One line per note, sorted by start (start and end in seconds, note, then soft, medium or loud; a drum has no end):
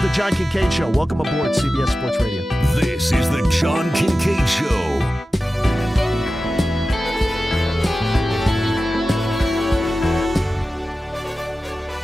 0.00 0.13 B1 medium
0.00 0.21 B3 medium
0.00 1.08 E4 medium
0.00 0.20 E4 medium
0.00 0.20 G4 medium
0.00 closed hi-hat soft
0.32 0.80 E1 medium
0.32 snare loud
0.32 closed hi-hat medium
0.32 tambourine medium
0.62 1.03 G3 medium
0.62 1.03 B3 medium
0.62 0.84 B3 medium
0.62 1.03 E4 medium
0.62 0.83 E4 medium
0.62 0.82 G4 medium
0.62 kick medium
0.62 closed hi-hat medium
0.94 1.18 E1 medium
0.94 kick loud
0.94 closed hi-hat medium
1.10 1.37 G3 medium
1.10 1.37 B3 medium
1.10 1.37 E4 medium
1.25 1.46 B3 medium
1.25 1.46 E4 medium
1.25 1.45 G4 medium
1.25 1.45 E5 medium
1.25 closed hi-hat soft
1.42 2.48 G3 medium
1.42 2.48 B3 medium
1.42 2.48 E4 medium
1.42 1.59 D5 medium
1.42 muted fingered electric bass stroke soft
1.57 1.81 B1 medium
1.57 1.75 E5 medium
1.57 snare medium
1.57 closed hi-hat medium
1.57 tambourine loud
1.75 1.88 D5 medium
1.87 2.09 B3 soft
1.87 2.08 E4 medium
1.87 2.08 G4 medium
1.87 2.07 E5 medium
1.87 kick medium
1.87 closed hi-hat medium
2.07 2.21 D5 medium
2.19 4.04 B4 medium
2.19 kick medium
2.19 closed hi-hat medium
2.50 2.88 B1 medium
2.50 2.72 B3 medium
2.50 2.71 E4 medium
2.50 2.71 G4 medium
2.50 closed hi-hat medium
2.82 snare medium
2.82 closed hi-hat medium
2.82 tambourine medium
3.00 3.34 E2 medium
3.13 3.54 G3 medium
3.13 3.54 B3 medium
3.13 3.34 B3 medium
3.13 3.54 E4 medium
3.13 3.34 E4 medium
3.13 3.33 G4 medium
3.13 3.33 E5 medium
3.13 kick medium
3.13 closed hi-hat medium
3.32 3.48 D5 medium
3.45 3.69 E2 medium
3.45 3.61 B4 medium
3.45 kick loud
3.45 closed hi-hat medium
3.62 3.88 G3 medium
3.62 3.88 B3 medium
3.62 3.88 E4 medium
3.62 3.76 A4 medium
3.75 3.97 B3 medium
3.75 3.96 E4 medium
3.75 3.96 G4 medium
3.75 3.97 G4 medium
3.75 closed hi-hat medium
3.93 4.99 G3 medium
3.93 4.99 B3 medium
3.93 4.99 E4 medium
3.93 4.08 E4 medium
4.08 4.32 E2 medium
4.08 5.30 E4 medium
4.08 snare medium
4.08 closed hi-hat medium
4.08 tambourine loud
4.38 4.60 B3 medium
4.38 4.59 E4 medium
4.38 4.58 G4 medium
4.38 kick medium
4.38 closed hi-hat medium
4.70 kick medium
4.70 closed hi-hat medium
5.01 5.15 B1 medium
5.01 5.22 B3 medium
5.01 5.22 E4 medium
5.01 5.21 G4 medium
5.01 closed hi-hat medium
5.33 5.61 G1 medium
5.33 snare loud
5.33 closed hi-hat medium
5.33 tambourine medium
5.64 5.93 A1 medium
5.64 5.96 G3 medium
5.64 5.96 B3 medium
5.64 5.85 B3 medium
5.64 5.96 E4 medium
5.64 5.85 E4 medium
5.64 5.84 G4 medium
5.64 kick medium
5.64 closed hi-hat medium
5.96 6.20 A1 medium
5.96 6.88 E5 medium
5.96 kick loud
5.96 closed hi-hat medium
6.13 6.39 A3 medium
6.13 6.39 C4 medium
6.13 6.39 E4 medium
6.26 6.48 E3 medium
6.26 6.47 C4 medium
6.26 6.46 E4 medium
6.26 closed hi-hat soft
6.44 7.50 A3 medium
6.44 7.50 C4 medium
6.44 7.50 E4 medium
6.44 muted fingered electric bass stroke soft
6.58 6.83 E2 medium
6.58 snare medium
6.58 closed hi-hat medium
6.58 tambourine loud
6.89 7.10 E3 medium
6.89 7.10 C4 medium
6.89 7.09 E4 medium
6.89 kick medium
6.89 closed hi-hat medium
6.93 7.82 A4 medium
7.21 kick medium
7.21 closed hi-hat medium
7.51 7.90 E2 medium
7.51 7.73 E3 medium
7.51 7.72 C4 medium
7.51 7.72 E4 medium
7.51 closed hi-hat medium
7.84 8.01 G4 medium
7.84 snare medium
7.84 closed hi-hat medium
7.84 tambourine loud
8.01 8.36 A2 medium
8.01 8.46 G4 medium
8.14 8.36 E3 medium
8.14 8.56 A3 medium
8.14 8.35 C4 medium
8.14 8.56 C4 medium
8.14 8.35 E4 medium
8.14 8.56 E4 medium
8.14 kick medium
8.14 closed hi-hat medium
8.46 8.71 A2 medium
8.46 10.31 E4 loud
8.46 kick loud
8.46 closed hi-hat medium
8.64 8.90 A3 medium
8.64 8.90 C4 medium
8.64 8.90 E4 medium
8.77 8.99 E3 medium
8.77 8.98 C4 medium
8.77 8.97 E4 medium
8.77 closed hi-hat medium
8.95 10.00 A3 medium
8.95 10.00 C4 medium
8.95 10.01 E4 medium
9.09 9.33 A2 medium
9.09 snare medium
9.09 closed hi-hat medium
9.09 tambourine loud
9.40 9.61 E3 medium
9.40 9.61 C4 medium
9.40 9.60 E4 medium
9.40 9.61 E4 medium
9.40 kick medium
9.40 closed hi-hat medium
9.60 9.75 G4 medium
9.72 10.03 A4 medium
9.72 kick medium
9.72 closed hi-hat medium
10.02 10.17 E2 medium
10.02 10.24 E3 medium
10.02 10.23 C4 medium
10.02 10.23 E4 medium
10.02 10.64 A4 medium
10.02 closed hi-hat medium
10.35 10.64 F#1 medium
10.35 snare loud
10.35 closed hi-hat medium
10.35 tambourine medium